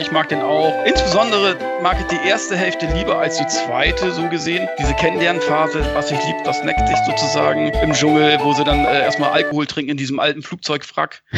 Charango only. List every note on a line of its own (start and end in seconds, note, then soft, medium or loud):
0.00 0.13 B4 medium
0.00 0.12 D5 medium
0.00 0.14 G5 medium
0.00 0.12 B5 medium
0.13 0.28 B4 soft
0.13 0.29 D5 medium
0.13 0.29 B5 medium
0.29 0.61 B4 medium
0.29 0.62 D5 medium
0.29 0.61 G5 medium
0.29 0.63 B5 medium
0.62 0.79 B4 medium
0.62 0.79 D5 medium
0.62 0.79 G5 medium
0.62 0.77 B5 medium
0.78 0.96 B4 medium
0.78 0.96 D5 medium
0.78 0.95 B5 medium
0.96 1.27 E4 medium
0.96 1.28 G4 medium
0.96 1.27 C5 medium
0.96 1.26 E5 medium
0.96 1.27 G5 medium
1.28 1.43 E4 medium
1.28 1.43 C5 medium
1.28 1.44 E5 medium
1.28 1.42 G5 medium
1.44 1.58 E4 soft
1.44 1.58 C5 medium
1.44 1.58 G5 medium
1.58 1.91 E4 medium
1.58 1.91 C5 medium
1.58 1.90 E5 medium
1.58 1.91 G5 medium
1.91 2.08 E4 medium
1.91 2.07 C5 medium
1.91 2.08 E5 medium
1.91 2.06 G5 medium
2.07 2.23 E4 medium
2.07 2.24 C5 medium
2.07 2.24 G5 medium
2.24 2.55 E4 medium
2.24 2.56 G4 medium
2.24 2.56 C5 medium
2.24 2.55 E5 medium
2.24 2.57 G5 medium
2.56 2.73 E4 medium
2.56 2.73 C5 medium
2.56 2.73 E5 medium
2.56 2.72 G5 medium
2.73 2.89 E4 soft
2.73 2.90 C5 medium
2.73 2.89 G5 medium
2.90 3.20 E4 medium
2.90 3.21 B4 medium
2.90 3.20 E5 medium
2.90 3.22 G5 medium
3.21 3.38 E4 medium
3.21 3.37 B4 medium
3.21 3.37 E5 medium
3.21 3.36 G5 medium
3.38 3.53 E4 medium
3.38 3.54 B4 medium
3.38 3.54 G5 medium
3.54 3.85 E4 medium
3.54 3.86 G4 medium
3.54 3.86 B4 medium
3.54 3.84 E5 medium
3.54 3.86 G5 medium
3.86 4.02 E4 medium
3.86 4.02 B4 medium
3.86 4.02 E5 medium
3.86 4.01 G5 medium
4.02 4.18 E4 medium
4.02 4.18 B4 medium
4.02 4.18 G5 medium
4.19 4.50 E4 medium
4.19 4.50 B4 medium
4.19 4.49 E5 medium
4.19 4.50 G5 medium
4.50 4.67 E4 medium
4.50 4.66 B4 medium
4.50 4.67 E5 medium
4.50 4.66 G5 medium
4.67 4.83 E4 medium
4.67 4.82 B4 medium
4.67 4.83 G5 medium
4.82 5.13 A4 medium
4.82 5.14 D5 medium
4.82 5.14 F#5 medium
5.14 5.31 A4 medium
5.14 5.31 D5 medium
5.14 5.29 F#5 medium
5.30 5.46 D5 soft
5.30 5.46 F#5 medium
5.46 5.77 A4 medium
5.46 5.78 D5 medium
5.46 5.79 F#5 medium
5.78 5.95 A4 medium
5.78 5.95 D5 medium
5.78 5.94 F#5 medium
5.95 6.10 D5 soft
5.95 6.11 F#5 medium
6.11 6.43 A4 medium
6.11 6.43 D5 medium
6.11 6.44 F#5 medium
6.44 6.60 A4 medium
6.44 6.60 D5 medium
6.44 6.59 F#5 medium
6.60 6.76 D5 medium
6.60 6.77 F#5 medium
6.77 7.07 A4 medium
6.77 7.08 D5 medium
6.77 7.09 F#5 medium
7.08 7.25 A4 medium
7.08 7.25 D5 medium
7.08 7.24 F#5 medium
7.25 7.40 D5 soft
7.25 7.41 F#5 medium
7.41 7.72 A4 medium
7.41 7.72 D5 medium
7.41 7.73 F#5 medium
7.73 7.89 A4 medium
7.73 7.90 D5 medium
7.73 7.88 F#5 medium
7.90 8.06 D5 medium
7.90 8.06 F#5 medium
8.07 8.37 A4 medium
8.07 8.38 D5 medium
8.07 8.38 F#5 medium
8.38 8.54 A4 medium
8.38 8.54 D5 medium
8.38 8.53 F#5 medium
8.54 8.68 D5 soft
8.54 8.69 F#5 medium
8.69 9.00 A4 medium
8.69 9.01 D5 medium
8.69 9.01 F#5 loud
9.01 9.18 A4 medium
9.01 9.18 D5 medium
9.01 9.17 F#5 medium
9.18 9.33 D5 soft
9.18 9.35 F#5 medium
9.34 9.52 A4 medium
9.34 9.52 D5 medium
9.34 9.52 F#5 medium